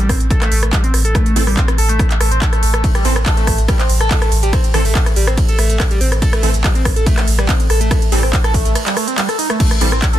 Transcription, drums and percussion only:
0.09 kick medium
0.09 cross-stick medium
0.09 open hi-hat loud
0.20 closed hi-hat medium
0.30 kick loud
0.30 closed hi-hat medium
0.42 cross-stick medium
0.42 clap medium
0.42 closed hi-hat medium
0.52 open hi-hat loud
0.63 cross-stick medium
0.63 closed hi-hat medium
0.73 kick loud
0.73 clap loud
0.73 closed hi-hat medium
0.84 closed hi-hat medium
0.94 cross-stick medium
0.94 open hi-hat loud
1.05 closed hi-hat medium
1.15 kick loud
1.15 cross-stick loud
1.15 closed hi-hat medium
1.26 closed hi-hat medium
1.36 open hi-hat loud
1.47 cross-stick medium
1.47 open hi-hat medium
1.57 kick loud
1.57 clap loud
1.57 closed hi-hat medium
1.68 cross-stick loud
1.68 closed hi-hat medium
1.78 open hi-hat loud
1.89 closed hi-hat medium
1.99 kick loud
1.99 cross-stick medium
1.99 closed hi-hat medium
2.11 clap medium
2.11 closed hi-hat medium
2.21 cross-stick medium
2.21 open hi-hat loud
2.32 closed hi-hat medium
2.42 kick loud
2.42 clap loud
2.42 closed hi-hat medium
2.53 cross-stick medium
2.53 closed hi-hat medium
2.63 open hi-hat loud
2.74 cross-stick loud
2.74 closed hi-hat medium
2.84 kick loud
2.84 closed hi-hat medium
2.84 ride medium
2.95 cross-stick medium
2.95 closed hi-hat medium
3.05 open hi-hat loud
3.16 cross-stick loud
3.16 closed hi-hat medium
3.26 kick loud
3.26 clap loud
3.26 closed hi-hat medium
3.26 ride medium
3.37 closed hi-hat medium
3.47 kick medium
3.47 cross-stick medium
3.47 open hi-hat loud
3.58 closed hi-hat medium
3.68 kick loud
3.68 cross-stick loud
3.68 closed hi-hat medium
3.68 ride medium
3.79 clap medium
3.79 closed hi-hat medium
3.90 open hi-hat loud
4.01 cross-stick medium
4.01 closed hi-hat soft
4.11 kick loud
4.11 clap loud
4.11 closed hi-hat medium
4.11 ride medium
4.22 cross-stick loud
4.22 closed hi-hat medium
4.32 open hi-hat loud
4.43 closed hi-hat medium
4.53 kick loud
4.53 cross-stick medium
4.53 closed hi-hat medium
4.53 ride medium
4.64 closed hi-hat medium
4.74 cross-stick loud
4.74 open hi-hat loud
4.85 open hi-hat medium
4.95 kick loud
4.95 clap loud
4.95 closed hi-hat medium
4.95 ride medium
5.06 cross-stick medium
5.06 closed hi-hat soft
5.16 open hi-hat loud
5.27 cross-stick loud
5.27 closed hi-hat medium
5.37 kick loud
5.37 closed hi-hat medium
5.37 ride medium
5.48 closed hi-hat medium
5.59 cross-stick medium
5.59 open hi-hat loud
5.70 closed hi-hat medium
5.80 kick loud
5.80 cross-stick loud
5.80 clap loud
5.80 closed hi-hat medium
5.80 ride medium
5.91 closed hi-hat soft
6.01 open hi-hat loud
6.12 cross-stick medium
6.12 closed hi-hat medium
6.22 kick loud
6.22 closed hi-hat medium
6.22 ride medium
6.33 cross-stick loud
6.33 closed hi-hat medium
6.43 open hi-hat loud
6.54 closed hi-hat medium
6.64 kick loud
6.64 cross-stick medium
6.64 clap loud
6.64 closed hi-hat medium
6.64 ride medium
6.75 closed hi-hat medium
6.85 kick medium
6.85 cross-stick loud
6.85 open hi-hat loud
6.96 closed hi-hat medium
7.06 kick loud
7.06 closed hi-hat medium
7.06 ride medium
7.17 cross-stick medium
7.17 clap medium
7.17 closed hi-hat medium
7.28 open hi-hat loud
7.39 cross-stick loud
7.39 closed hi-hat medium
7.49 kick loud
7.49 clap loud
7.49 closed hi-hat medium
7.49 ride medium
7.60 closed hi-hat soft
7.70 cross-stick medium
7.70 open hi-hat medium
7.81 closed hi-hat medium
7.91 kick loud
7.91 cross-stick medium
7.91 closed hi-hat medium
7.91 ride medium
8.02 closed hi-hat medium
8.12 open hi-hat loud
8.23 cross-stick medium
8.23 open hi-hat medium
8.33 kick loud
8.33 clap loud
8.33 closed hi-hat medium
8.33 ride medium
8.44 cross-stick medium
8.44 closed hi-hat medium
8.54 kick medium
8.54 open hi-hat loud
8.65 closed hi-hat medium
8.75 cross-stick medium
8.75 closed hi-hat medium
8.75 ride medium
8.86 clap medium
8.86 closed hi-hat medium
8.97 cross-stick medium
8.97 open hi-hat loud
9.08 closed hi-hat medium
9.18 clap loud
9.18 closed hi-hat medium
9.18 ride medium
9.29 cross-stick medium
9.29 closed hi-hat medium
9.39 open hi-hat loud
9.50 cross-stick loud
9.50 closed hi-hat medium
9.60 kick loud
9.60 closed hi-hat medium
9.60 crash medium
9.60 ride medium
9.71 cross-stick medium
9.71 closed hi-hat medium
9.81 open hi-hat loud
9.92 cross-stick medium
9.92 closed hi-hat medium
10.02 kick loud
10.02 clap loud
10.02 closed hi-hat medium
10.02 ride medium
10.13 closed hi-hat medium

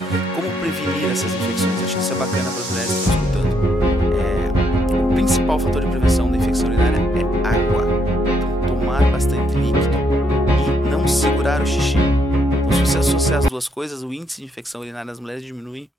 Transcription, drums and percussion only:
3.06 taiko medium
3.81 taiko medium
4.55 taiko medium
6.03 taiko medium
6.77 taiko medium
7.51 taiko medium
8.99 taiko medium
9.73 taiko medium
10.47 taiko medium
11.95 taiko medium
12.69 taiko medium
13.43 taiko medium

